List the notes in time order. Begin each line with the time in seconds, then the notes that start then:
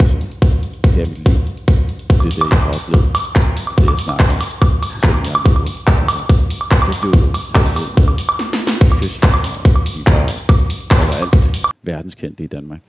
0.00 kick, closed hi-hat
0.11 closed hi-hat
0.21 closed hi-hat
0.32 closed hi-hat
0.42 kick, closed hi-hat
0.53 closed hi-hat
0.63 closed hi-hat
0.73 closed hi-hat
0.84 kick, closed hi-hat
0.94 closed hi-hat
1.05 closed hi-hat
1.15 closed hi-hat
1.26 kick, closed hi-hat
1.36 closed hi-hat
1.47 closed hi-hat
1.57 closed hi-hat
1.68 kick, closed hi-hat
1.78 closed hi-hat
1.89 closed hi-hat
1.99 closed hi-hat
2.10 kick, closed hi-hat
2.20 closed hi-hat, high woodblock
2.31 open hi-hat
2.41 closed hi-hat, high woodblock
2.52 kick, clap, closed hi-hat
2.62 closed hi-hat, high woodblock
2.73 open hi-hat
2.83 closed hi-hat
2.94 kick, closed hi-hat, high woodblock
3.04 closed hi-hat
3.15 open hi-hat, high woodblock
3.25 closed hi-hat
3.36 kick, clap, closed hi-hat, high woodblock
3.46 closed hi-hat
3.57 open hi-hat
3.67 closed hi-hat, high woodblock
3.78 kick, closed hi-hat
3.88 closed hi-hat, high woodblock
3.99 open hi-hat
4.09 closed hi-hat, high woodblock
4.20 kick, clap, closed hi-hat
4.30 open hi-hat
4.41 open hi-hat, high woodblock
4.51 closed hi-hat
4.62 kick, closed hi-hat, high woodblock
4.72 closed hi-hat
4.83 open hi-hat, high woodblock
4.93 closed hi-hat
5.04 kick, clap, closed hi-hat
5.14 closed hi-hat, high woodblock
5.25 open hi-hat
5.35 closed hi-hat, high woodblock
5.46 kick, closed hi-hat
5.56 closed hi-hat, high woodblock
5.66 open hi-hat
5.77 closed hi-hat
5.87 kick, clap, closed hi-hat, high woodblock
5.98 closed hi-hat
6.08 open hi-hat, high woodblock
6.19 closed hi-hat
6.29 kick, closed hi-hat, high woodblock
6.40 closed hi-hat
6.50 open hi-hat
6.61 closed hi-hat, high woodblock
6.71 kick, clap, closed hi-hat
6.82 closed hi-hat, high woodblock
6.92 open hi-hat
7.03 closed hi-hat, high woodblock
7.13 kick, closed hi-hat
7.24 closed hi-hat
7.34 open hi-hat, high woodblock
7.45 closed hi-hat
7.55 kick, clap, closed hi-hat, high woodblock
7.66 open hi-hat
7.76 open hi-hat, high woodblock
7.87 closed hi-hat
7.97 kick, closed hi-hat
8.08 closed hi-hat, high woodblock
8.18 open hi-hat
8.29 closed hi-hat, high woodblock
8.39 snare
8.53 snare
8.67 snare
8.81 kick, closed hi-hat, crash
8.92 closed hi-hat, high woodblock
9.02 open hi-hat
9.13 closed hi-hat
9.23 kick, clap, closed hi-hat
9.34 closed hi-hat, high woodblock
9.44 open hi-hat
9.55 closed hi-hat
9.65 kick, closed hi-hat
9.76 closed hi-hat, high woodblock
9.86 open hi-hat
9.97 closed hi-hat
10.07 kick, clap, closed hi-hat, high woodblock
10.18 closed hi-hat
10.28 open hi-hat
10.39 closed hi-hat
10.49 kick, closed hi-hat, high woodblock
10.60 closed hi-hat
10.70 open hi-hat
10.80 closed hi-hat
10.91 kick, clap, closed hi-hat, high woodblock
11.01 clap, open hi-hat
11.12 open hi-hat
11.22 closed hi-hat, high woodblock
11.33 kick, closed hi-hat
11.43 closed hi-hat
11.54 open hi-hat
11.64 closed hi-hat, high woodblock